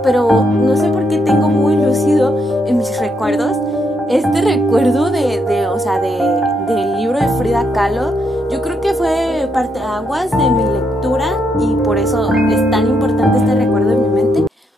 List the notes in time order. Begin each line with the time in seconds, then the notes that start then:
Already playing: G2 G4 C5 F5 G5
0.07 G5
0.29 G#2 G5
0.54 G4
0.80 D#5
1.02 G4
1.29 G#2 G5
1.54 G4
1.78 D5
2.02 G4
2.27 C5
2.50 D5
2.73 C5
2.98 G5
3.24 D4 D5
3.48 G5
3.73 D5
3.99 G5
4.24 G2 G5
4.49 G4
4.74 F5
4.97 G4
5.22 A#4
5.46 F5
5.70 A#4
5.95 G5
6.19 D4 F5
6.42 G5
6.67 F5
6.93 G5
7.20 C2 G5
7.46 G4
7.74 D#5
7.99 G4
8.26 A#4
8.52 D#5
8.78 A#4
9.04 G5
9.28 C4 D#5
9.54 G5
9.80 D#5
10.06 G5
10.32 C2 A5
10.57 C5
10.82 A4
11.06 C5
11.31 A4
11.54 G2
11.79 C5
12.04 A4
12.28 G2 A3 A5 G6
12.34 C7 D#7
12.51 C5
12.76 A4
12.99 G2
13.23 G#2 G5
13.46 C5
13.68 G4
13.91 C5
14.13 G4
14.37 D#3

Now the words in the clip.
pero no sé por qué tengo muy lúcido en mis recuerdos este recuerdo de, de o sea, de, del libro de Frida Kahlo, yo creo que fue parte aguas de mi lectura y por eso es tan importante este recuerdo en mi mente.